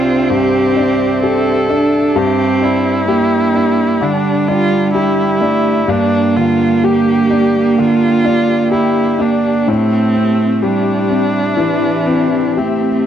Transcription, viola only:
0.00 0.31 F4 medium
0.30 1.22 G4 medium
1.23 2.19 A4 medium
2.17 2.65 G4 medium
2.64 4.04 E4 medium
4.03 4.49 D4 medium
4.48 4.94 F4 medium
4.94 5.91 E4 medium
5.89 6.38 D4 medium
6.36 6.85 F4 medium
6.84 7.80 G4 medium
7.79 8.72 F4 medium
8.73 9.22 E4 medium
9.21 9.70 D4 medium
9.68 10.64 C4 medium
10.62 12.59 D4 medium
12.58 13.06 C4 medium

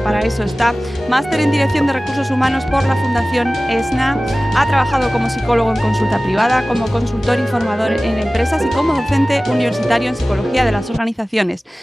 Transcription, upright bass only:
0.00 0.21 A#1 medium
0.21 0.58 C2 medium
0.59 0.94 C#2 medium
0.95 1.31 D#2 medium
1.33 1.69 G#2 medium
1.70 2.05 F#2 medium
2.06 2.42 G#2 loud
2.43 2.79 D#2 medium
2.80 3.16 G2 medium
3.17 3.53 F2 medium
3.54 3.90 C#2 medium
3.91 4.27 A#1 medium
4.28 4.64 G#1 medium
4.65 5.01 G1 medium
5.02 5.38 C2 medium
5.38 5.75 A#1 medium
5.76 6.12 G#1 loud
6.13 6.35 C2 medium
6.37 muted upright bass stroke soft
6.49 6.85 A#1 loud
6.86 7.22 G#1 loud
7.23 7.59 G#2 loud
7.60 7.96 F#2 medium
7.97 8.33 C#2 medium
8.34 8.70 D#2 medium
8.71 8.84 F2 loud
8.84 8.96 D#2 medium
8.97 9.08 C#2 medium
9.08 9.45 G#2 loud
9.45 9.81 A#2 loud
9.82 10.18 A#1 medium
10.19 10.42 C2 loud
10.43 muted upright bass stroke soft
10.56 10.79 G#1 medium
10.80 muted upright bass stroke soft
10.94 10.98 A#1 medium

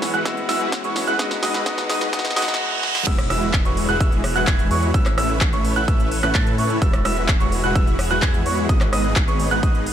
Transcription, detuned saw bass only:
3.07 3.28 E1 medium
3.30 3.63 E1 medium
3.65 3.86 E1 loud
3.89 3.98 E1 loud
4.00 4.33 E1 medium
4.36 4.45 E1 medium
4.47 4.68 E1 medium
4.71 4.92 E2 loud
4.94 5.15 A1 loud
5.18 5.50 A1 loud
5.53 5.74 A1 loud
5.76 5.86 A1 loud
5.88 6.21 A1 loud
6.23 6.32 A1 loud
6.35 6.56 A2 medium
6.58 6.79 A2 loud
6.82 7.03 E1 loud
7.05 7.38 E1 medium
7.40 7.61 E1 loud
7.64 7.73 E1 loud
7.75 8.08 E1 loud
8.11 8.20 E1 loud
8.22 8.43 E2 loud
8.46 8.67 E2 loud
8.69 8.90 G#1 medium
8.93 9.25 G#1 medium
9.28 9.49 G#1 medium
9.51 9.61 G#1 loud
9.63 9.92 G#1 loud

